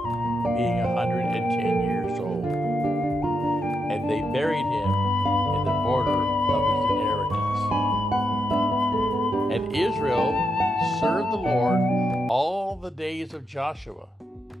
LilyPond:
<<
  \new Staff \with { instrumentName = "Flute" } { \time 3/4 \key bes \lydian \tempo 4 = 74 bes''8 f''8 g''4. r8 | f''4 bes''8 g''8 a''8 bes''8 | \key g \lydian b''4 b''2 | cis'''8 b''8 b''4. r8 |
a''2 fis''8 g''8 | }
  \new Staff \with { instrumentName = "Nylon-string guitar" } { \time 3/4 \key bes \lydian << { f'8 d''8 c''8 bes'8 a'8 g'8 | f'8 g'8 f'4 r4 | \key g \lydian r8 f''8 e''8 d''8 cis''8 b'8 | r8 gis''8 fis''8 e''8 a'8 g'8~ |
g'8 g''8 fis''8 e''8 d''4 | } \\ { bes,16 bes16 <bes d'>16 f16 bes16 f16 <bes d'>16 bes16 f16 bes16 <bes d'>16 f16 | d16 bes16 <bes d'>16 d'16 bes16 d'16 <bes d'>16 bes16 d'16 bes16 <bes d'>16 d'16 | g,16 b16 <b d'>16 d16 b16 d16 <b d'>16 b16 d16 b16 <b d'>16 d16 | gis,16 b16 <b d'>16 gis16 b16 gis16 <b d'>16 b16 gis16 b16 <b d'>16 gis16 |
a,16 a16 <a cis'>16 e16 a16 e16 <a cis'>16 a16 b,16 fis16 <fis d'>16 b16 | } >> }
>>